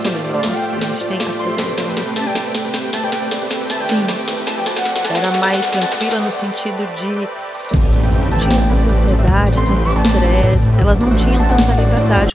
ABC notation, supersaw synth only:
X:1
M:4/4
L:1/16
Q:"Swing 16ths" 1/4=156
K:Am
V:1 name="Supersaw synth"
[A,FGcd]2 [A,FGcd] [A,FGcf] [A,FGcf]2 [A,FGce] [A,FGcd] [A,FGcd] z [A,FGcd]2 [A,FGcd]2 [A,FGcd] [A,FGce] | [A,CGBd]2 [A,CGBd] [A,CGBg] [A,CGBg]2 [A,CGBe] [A,CGBd] [A,CGBd]2 [A,CGBd] [A,CGBg] [A,CGBg]2 [A,CGBe] [A,CGBd] | [A,CGBd]2 [A,CGBd] [A,CGBg] [A,CGBg]2 [A,CGBe] [A,CGBd] [A,CGBd]2 [A,CGBd] [A,CGBg] [A,CGBg]2 [A,CGBe] [A,CGBd] | [A,C^FBd]2 [A,CFBd] [A,CFB^f] [A,CFBd]2 [A,CFBd] [A,CFBf] [A,CFBd]2 [A,CFBd] [A,CFBf] [A,CFBd]2 [A,CGBd] [A,CGBg] |
[A,CGBd]2 [A,CGBd]2 [A,CGBd]2 [A,CGBd]2 [A,CGBd]2 [A,CGBd]2 [A,CGBd]2 [A,CGBd]2 | [A,CGBd]2 [A,CGBd] [A,CGBg] [A,CGBg]2 [A,CGBe] [A,CGBd] [A,CGBd] z [A,CGBd]2 [A,CGBd]2 [A,CGBd] [A,CGBe] | [A,CGBd]2 [A,CGBd] [A,CGBg] [A,CGBg]2 [A,CGBe] [A,CGBd] [A,CGBd] z [A,CGBd]2 [A,CGBd]2 [A,CGBd] [A,CGBe] | [A,D^Fcd]2 [A,DFcd] [A,DFc^f] [A,DFcf]2 [A,DFce] [A,DFcd] [A,DFcd] z [A,DFcd]2 [A,DFcd]2 [A,=FGcd] [A,FGce] |]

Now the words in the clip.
sobre nós que a gente tem, a vida delas era mais tranquila. Sim. Era mais tranquila no sentido de não tinha tanta ansiedade, tanto estresse, elas não tinham tanta liberdade